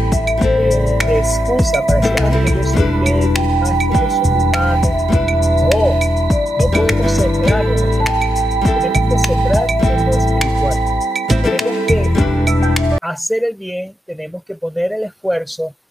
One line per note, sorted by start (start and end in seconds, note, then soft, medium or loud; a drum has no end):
0.00 0.38 A1 medium
0.00 0.36 G3 medium
0.00 0.38 C4 medium
0.00 0.39 E4 medium
0.00 0.39 A4 medium
0.00 0.15 G5 loud
0.00 12.20 B5 medium
0.12 0.40 E5 medium
0.12 kick loud
0.12 cabasa medium
0.27 cabasa soft
0.27 claves medium
0.37 1.55 A1 medium
0.37 1.98 G3 medium
0.37 0.44 B3 medium
0.37 2.00 C4 medium
0.37 kick loud
0.42 2.01 E4 medium
0.42 2.02 A4 medium
0.42 0.69 C5 medium
0.42 cabasa soft
0.71 0.99 D5 medium
0.71 cabasa medium
0.87 cabasa soft
1.00 1.58 E5 medium
1.00 finger snap medium
1.00 cabasa soft
1.00 claves medium
1.30 cabasa medium
1.45 cabasa soft
1.59 2.14 E5 medium
1.59 kick loud
1.59 cabasa soft
1.74 cabasa soft
1.74 claves medium
1.88 2.13 A1 loud
1.88 kick medium
1.88 cabasa medium
2.02 2.29 G3 loud
2.02 2.29 B3 medium
2.02 2.29 C4 medium
2.02 2.30 E4 medium
2.02 2.30 A4 loud
2.02 cabasa soft
2.17 2.73 C2 medium
2.17 finger snap medium
2.17 cabasa soft
2.31 2.72 G3 medium
2.31 2.34 B3 medium
2.31 2.73 C4 medium
2.31 2.74 E4 medium
2.31 2.74 A4 medium
2.47 kick loud
2.47 cabasa medium
2.47 claves medium
2.63 cabasa soft
2.73 3.91 E1 medium
2.73 3.89 G3 medium
2.73 2.79 B3 medium
2.73 3.91 D4 medium
2.73 kick loud
2.73 cabasa soft
2.78 3.92 E4 medium
2.78 3.92 B4 medium
3.06 cabasa medium
3.06 claves medium
3.21 cabasa soft
3.36 3.94 G5 loud
3.36 finger snap loud
3.36 cabasa soft
3.65 cabasa medium
3.80 cabasa soft
3.80 claves medium
3.91 5.07 G3 medium
3.91 3.97 B3 medium
3.91 5.09 D4 medium
3.91 4.79 G5 loud
3.91 kick loud
3.91 cabasa soft
3.96 5.10 E4 medium
3.96 5.10 B4 medium
4.10 cabasa soft
4.24 5.09 E1 medium
4.24 cabasa medium
4.40 cabasa soft
4.54 finger snap medium
4.54 cabasa soft
4.54 claves medium
4.83 5.13 E5 medium
4.83 kick loud
4.83 cabasa medium
4.99 cabasa soft
5.08 6.69 G3 medium
5.08 5.15 B3 medium
5.08 6.71 D4 medium
5.08 kick loud
5.13 6.26 E1 medium
5.13 6.72 E4 medium
5.13 6.72 B4 medium
5.13 6.27 E5 loud
5.13 cabasa soft
5.28 claves medium
5.43 cabasa medium
5.58 cabasa soft
5.72 finger snap medium
5.72 cabasa soft
6.01 cabasa medium
6.01 claves medium
6.17 cabasa soft
6.30 6.86 D5 medium
6.30 kick loud
6.30 cabasa soft
6.46 cabasa soft
6.59 6.84 E1 loud
6.59 kick medium
6.59 cabasa medium
6.72 6.99 G3 loud
6.72 6.75 B3 medium
6.72 7.00 D4 medium
6.72 7.01 E4 medium
6.72 7.01 B4 loud
6.72 cabasa soft
6.72 claves medium
6.89 7.44 G1 medium
6.89 finger snap loud
6.89 cabasa soft
7.02 7.42 G3 medium
7.02 7.05 B3 medium
7.02 7.44 D4 medium
7.02 7.45 E4 medium
7.02 7.45 B4 medium
7.18 kick loud
7.18 cabasa medium
7.34 cabasa soft
7.43 8.60 G3 medium
7.43 7.50 B3 medium
7.43 8.61 C4 medium
7.47 8.61 A1 medium
7.47 8.62 E4 medium
7.47 8.63 A4 loud
7.47 kick loud
7.47 cabasa soft
7.47 claves medium
7.77 cabasa medium
7.92 cabasa soft
8.00 8.07 A5 medium
8.06 8.65 G5 loud
8.06 finger snap loud
8.06 cabasa soft
8.22 claves medium
8.36 cabasa medium
8.51 cabasa soft
8.61 9.78 G3 medium
8.61 8.68 B3 medium
8.61 9.79 C4 medium
8.61 kick loud
8.61 cabasa soft
8.66 9.80 E4 medium
8.66 9.81 A4 medium
8.66 9.57 G5 loud
8.81 cabasa soft
8.95 9.79 A1 medium
8.95 cabasa medium
8.95 claves medium
9.10 cabasa soft
9.24 finger snap loud
9.24 cabasa soft
9.53 9.85 E5 medium
9.53 kick medium
9.53 cabasa medium
9.69 cabasa soft
9.69 claves medium
9.79 10.97 A1 medium
9.79 11.25 G3 medium
9.79 9.85 B3 medium
9.79 11.27 C4 medium
9.79 kick loud
9.79 cabasa soft
9.84 11.28 E4 medium
9.84 11.29 A4 medium
9.84 11.56 G5 loud
9.98 cabasa soft
10.12 cabasa medium
10.27 cabasa soft
10.41 finger snap loud
10.41 cabasa soft
10.41 claves medium
10.57 cabasa soft
10.71 cabasa medium
10.87 cabasa soft
11.01 cabasa soft
11.16 cabasa soft
11.16 claves medium
11.28 11.43 A1 medium
11.28 11.38 G3 medium
11.28 11.31 B3 medium
11.28 11.39 C4 medium
11.28 11.40 E4 medium
11.28 11.40 C5 medium
11.28 cabasa medium
11.44 11.55 G3 medium
11.44 11.47 B3 medium
11.44 11.56 C4 medium
11.44 11.56 E4 medium
11.44 11.57 A4 loud
11.44 cabasa soft
11.58 12.14 G3 medium
11.58 11.61 B3 medium
11.58 12.15 C4 medium
11.58 12.15 E4 medium
11.58 12.16 A4 medium
11.58 finger snap loud
11.58 cabasa soft
11.88 12.13 E1 loud
11.88 cabasa medium
11.88 claves medium
12.04 cabasa soft
12.15 12.98 E1 medium
12.15 12.98 E3 medium
12.15 12.98 G3 medium
12.15 12.21 B3 medium
12.15 12.98 D4 medium
12.15 12.32 G4 medium
12.15 12.98 G4 loud
12.15 12.98 B6 medium
12.15 kick loud
12.15 cabasa soft
12.19 12.98 E4 medium
12.19 12.98 B4 medium
12.47 12.61 E5 medium
12.47 cabasa medium
12.47 claves medium
12.62 12.75 G5 medium
12.62 cabasa soft
12.76 12.98 E5 medium
12.76 finger snap loud
12.76 cabasa soft
12.92 12.98 D5 medium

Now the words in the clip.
eh, de excusa para decir, ah, es que yo soy débil, ah, es que yo soy humano. No, no podemos sembrar en la carne. Tenemos que sembrar en lo espiritual. Tenemos que hacer el bien, tenemos que poner el esfuerzo,